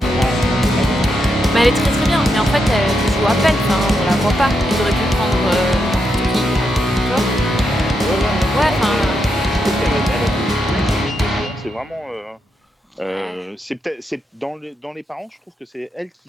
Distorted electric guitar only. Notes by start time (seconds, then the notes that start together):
Already playing: B2 F#3 B3
1.03 C#2 G#2 C#3
2.67 C#2 G#2 C#3
4.30 E2 B2 E3
4.92 E2 B2 E3
5.53 E2 B2 E3
5.93 B2 F#3 B3
6.55 B2 F#3 B3
7.17 B2 F#3 B3
7.59 C#2 G#2 C#3
8.21 C#2 G#2 C#3
8.83 C#2 G#2 C#3
9.24 C#2 G#2 C#3
9.87 C#2 G#2 C#3
10.47 C#2 G#2 C#3
10.89 C#2 G#2 C#3
11.20 C#2 G#2 C#3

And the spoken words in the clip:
de. Ah. Elle est très bien. Mais elle est très très bien. Mais en fait, elle joue à peine. Enfin, on la voit pas. Ils auraient pu prendre euh, n'importe qui. Enfin, tu vois. Ouais, ouais, ouais, ouais, ouais, c'est Ouais, vrai, enfin- mais je, je trouve qu'elle a, elle a des belles scènes d'émotion. C'est vraiment. euh, euh, c'est peut-être, c'est dans les, dans les parents, je trouve que c'est elle qui